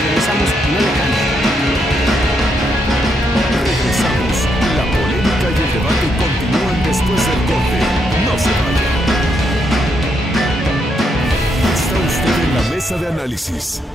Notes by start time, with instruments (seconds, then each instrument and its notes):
Already playing: distorted electric guitar C#3 E3 G#3 C#4
0.01 picked electric bass C#2, overdriven electric guitar D#4, crash
0.16 picked electric bass C#2, overdriven electric guitar C#4, snare, crash
0.30 distorted electric guitar C#3 E3 G#3 C#4, picked electric bass C#3, crash
0.35 overdriven electric guitar B3
0.40 kick
0.48 picked electric bass C#2, overdriven electric guitar B3, kick, crash
0.64 kick, crash
0.78 picked electric bass C#2, distorted electric guitar C#3 E3 G#3 C#4, snare, crash
0.95 picked electric bass C#2, distorted electric guitar F#2 C#3 F#3 A#3 C#4, kick, crash
0.99 overdriven electric guitar C#4
1.12 picked electric bass C#2, crash
1.28 picked electric bass C#2, overdriven electric guitar D#4, crash
1.42 picked electric bass C#2, distorted electric guitar F#2 C#3 F#3 A#3 C#4, snare, crash
1.59 picked electric bass C#3, overdriven electric guitar D#4, crash
1.67 kick
1.75 picked electric bass C#2, overdriven electric guitar E4, kick, crash
1.90 distorted electric guitar C#3 F#3 A#3 C#4, overdriven electric guitar D#4, kick, crash
2.07 picked electric bass C#2, overdriven electric guitar D#4, snare, crash
2.22 distorted electric guitar F#2 C#3 F#3 A#3, picked electric bass C#3, overdriven electric guitar D#4, kick, crash
2.26 distorted electric guitar C#4
2.39 picked electric bass C#2, kick, snare
2.56 picked electric bass C#2, snare
2.70 picked electric bass C#2, distorted electric guitar F#2 C#3 F#3 A#3 C#4
2.75 overdriven electric guitar C#4
2.88 picked electric bass C#3, overdriven electric guitar B3, snare
3.03 picked electric bass C#2, kick, snare
3.08 overdriven electric guitar A#3
3.19 distorted electric guitar C#3 F#3 A#3 C#4
3.35 picked electric bass C#2, snare
3.40 overdriven electric guitar A#3
3.50 picked electric bass C#3, snare
3.65 picked electric bass B1, distorted electric guitar B2 D#3 F#3 B3 D#4 B4, kick, crash
3.82 picked electric bass B1, distorted electric guitar B2 D#3 F#3
3.87 overdriven electric guitar F#4
3.98 distorted electric guitar B2 D#3 F#3, picked electric bass B2, snare, crash
4.04 overdriven electric guitar A4
4.13 picked electric bass D#2, distorted electric guitar B2 D#3 F#3 B3 D#4 B4, kick
4.17 overdriven electric guitar B4
4.29 picked electric bass B1, distorted electric guitar B2 D#3 F#3, overdriven electric guitar D5, kick, crash
4.44 picked electric bass B1, distorted electric guitar B2 D#3 F#3
4.60 picked electric bass B1, distorted electric guitar B2 D#3 F#3, snare, crash
4.77 picked electric bass B1, distorted electric guitar B2 D#3 F#3, overdriven electric guitar B4, kick
4.92 picked electric bass B1, distorted electric guitar B2 D#3 F#3 B3 D#4 B4, overdriven electric guitar A4, kick, crash
5.10 distorted electric guitar B2 D#3 F#3, overdriven electric guitar B4
5.23 picked electric bass B1, distorted electric guitar B2 D#3 F#3, snare, crash
5.40 distorted electric guitar B2 D#3 F#3 B3 D#4 B4, kick
5.55 picked electric bass E1, distorted electric guitar E2 B2 E3 B3 E4, kick, crash
5.59 distorted electric guitar B4
5.71 picked electric bass E1, distorted electric guitar E2 B2 E3 B3
5.87 picked electric bass A1, distorted electric guitar A2 E3 A3, snare, crash
5.92 distorted electric guitar E4
6.04 picked electric bass A#1, distorted electric guitar A2 E3, kick
6.20 picked electric bass B1, distorted electric guitar B2 F#3 B3 D#4, kick, crash
6.35 picked electric bass B1, distorted electric guitar B2 F#3
6.51 picked electric bass B2, distorted electric guitar B2 F#3, snare, crash
6.67 picked electric bass D#2, distorted electric guitar B2 F#3 B3 D#4, overdriven electric guitar F#5, kick
6.72 distorted electric guitar B2
6.84 picked electric bass B1, distorted electric guitar B2 F#3, overdriven electric guitar A5, kick, crash
6.99 picked electric bass B1, distorted electric guitar B2 F#3, overdriven electric guitar B5
7.15 picked electric bass B1, distorted electric guitar B2 F#3, snare, crash
7.31 picked electric bass B1, distorted electric guitar B2 F#3, kick
7.48 picked electric bass B1, distorted electric guitar B2 F#3 B3, overdriven electric guitar A5, kick, crash
7.52 distorted electric guitar D#4
7.64 distorted electric guitar B2 F#3, overdriven electric guitar F#5
7.80 picked electric bass D2, distorted electric guitar B2 F#3, snare, crash
7.84 overdriven electric guitar A5
7.95 distorted electric guitar B2 F#3 B3 D#4, overdriven electric guitar F#5, kick
8.12 picked electric bass D#2, distorted electric guitar D#3 A#3 D#4 A#4, overdriven electric guitar E5, kick, crash
8.26 picked electric bass F2, distorted electric guitar D#3 A#3
8.31 overdriven electric guitar D#5
8.42 picked electric bass F#1, distorted electric guitar F#2 C#3 F#3 C#4 F#4 C#5, snare, crash
8.48 overdriven electric guitar E5
8.59 picked electric bass B1, distorted electric guitar F#2 C#3 F#3 C#4, kick
8.64 overdriven electric guitar D5
8.75 picked electric bass C#2, distorted electric guitar C#3 E3 G#3 C#4 G#4, overdriven electric guitar C#5, kick, crash
8.91 picked electric bass C#2, distorted electric guitar C#3 E3 G#3
8.95 overdriven electric guitar B4
9.07 picked electric bass C#3, distorted electric guitar C#3 E3 G#3, overdriven electric guitar G#4, snare, crash
9.22 picked electric bass E2, distorted electric guitar C#3 E3 G#3 C#4 G#4, kick
9.39 picked electric bass C#2, distorted electric guitar C#3 E3 G#3, kick, crash
9.56 picked electric bass C#2, distorted electric guitar C#3 E3 G#3
9.71 picked electric bass C#2, distorted electric guitar C#3 E3 G#3, snare, crash
9.87 picked electric bass C#2, distorted electric guitar C#3 E3 G#3, kick
10.02 picked electric bass C#2, distorted electric guitar C#3 E3 G#3 C#4 G#4, kick, crash
10.18 distorted electric guitar C#3 E3 G#3
10.34 picked electric bass C#2, distorted electric guitar C#3 E3 G#3, overdriven electric guitar D5, snare, crash
10.48 distorted electric guitar G#3 C#4 G#4, overdriven electric guitar B4, kick
10.53 distorted electric guitar C#3 E3 G#3
10.59 overdriven electric guitar C#5
10.65 picked electric bass C#3, distorted electric guitar G#3, kick, crash
10.69 distorted electric guitar C#3 E3, overdriven electric guitar D5
10.80 picked electric bass C#2, distorted electric guitar C#3 G#3, overdriven electric guitar B4
10.85 distorted electric guitar E3
10.91 overdriven electric guitar C#5
10.98 distorted electric guitar C#3 E3 G#3, picked electric bass C#3, overdriven electric guitar D5, snare, crash
11.12 picked electric bass B2, distorted electric guitar C#3 E3, overdriven electric guitar B4, kick
11.16 distorted electric guitar G#3
11.23 overdriven electric guitar D5
11.30 picked electric bass E1, distorted electric guitar E2 B2 E3 B3 E4 G#4, kick, crash
11.34 overdriven electric guitar E5
11.46 picked electric bass E1, distorted electric guitar E2 B2 E3 B3
11.62 picked electric bass E2, distorted electric guitar E2 B2 E3 B3, snare, crash
11.79 picked electric bass G#1, distorted electric guitar E2 B2 E3 B3 E4 G#4, kick
11.95 picked electric bass E1, distorted electric guitar E2 B2 E3 B3, overdriven electric guitar D5 F#5, kick, crash
12.10 picked electric bass E1, distorted electric guitar E2 B2 E3 B3, overdriven electric guitar D5 F#5
12.25 picked electric bass E1, distorted electric guitar E2 B2 E3 B3, overdriven electric guitar G#4, snare, crash
12.30 overdriven electric guitar E5
12.43 picked electric bass E1, distorted electric guitar E2 B2 E3 B3, overdriven electric guitar G#4 E5, kick
12.59 overdriven electric guitar E5, kick, crash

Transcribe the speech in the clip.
regresamos, no le cambie. Regresamos. La polémica y el debate continúan después del corte. No se vaya. Está usted en la mesa de análisis